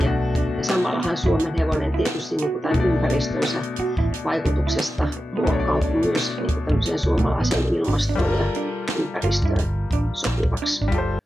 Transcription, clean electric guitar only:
0.03 D4
0.38 D4
0.93 B3
1.06 muted clean electric guitar stroke
1.26 E4
1.40 muted clean electric guitar stroke
1.74 D4
1.94 E4
2.08 muted clean electric guitar stroke
2.42 F#4
2.64 D4
3.11 D4
3.45 muted clean electric guitar stroke
3.80 F#4
3.99 E4
4.13 muted clean electric guitar stroke
4.46 D4
4.67 E4
5.03 D4
5.17 muted clean electric guitar stroke
5.37 B3
5.50 D4
5.84 D4
6.38 B3
6.51 muted clean electric guitar stroke
6.72 A3
6.85 muted clean electric guitar stroke
7.19 A3
7.41 B3
7.55 muted clean electric guitar stroke
7.88 D4
8.09 D4
8.56 D4
8.90 muted clean electric guitar stroke
9.24 F4
9.45 E4
9.93 D4
10.27 muted clean electric guitar stroke
10.62 D4
10.82 D4
10.94 G4

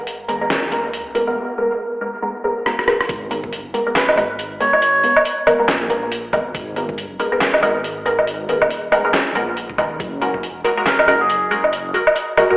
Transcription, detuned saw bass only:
Already playing: G#1
0.29 D#2
3.09 G#1
3.54 G1
4.17 G#1
5.68 A#1
6.33 G#1
6.55 G#1
7.00 G1
7.63 G#1
8.49 D#1
9.35 A#1
9.78 D#1
10.00 F#1
10.45 F1
11.08 F#1

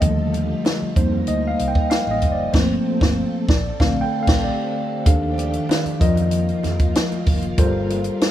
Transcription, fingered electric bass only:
0.02 D#2
0.82 muted fingered electric bass stroke
0.96 F2
1.28 D2
1.60 C2
2.07 A1
2.22 F#1
2.54 G1
3.01 G1
3.49 A#1
3.80 A#1
4.27 A#1
5.07 D#2
5.86 muted fingered electric bass stroke
6.01 F2
6.65 F2
7.27 F#1
7.58 G1

